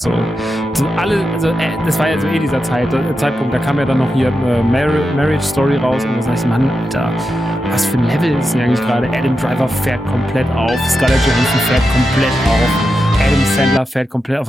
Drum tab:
CC |----------------|----------------|----------------|----------------|
HH |----------------|----------------|----------------|----------------|
SD |----------------|----------------|----------------|----------------|
BD |----------------|----------------|----------------|----------------|

CC |x---------------|
HH |----o---o---o---|
SD |-------oo-------|
BD |o---o---o---o---|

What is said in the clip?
So, so alle, also äh, das war ja so eh dieser Zeit, äh, Zeitpunkt, da kam ja dann noch hier äh, Mar Marriage Story raus und was dachte ich, Mann, Alter, was für ein Level ist denn eigentlich gerade? Adam Driver fährt komplett auf, Scarlett Johansson fährt komplett auf, Adam Sandler fährt komplett auf.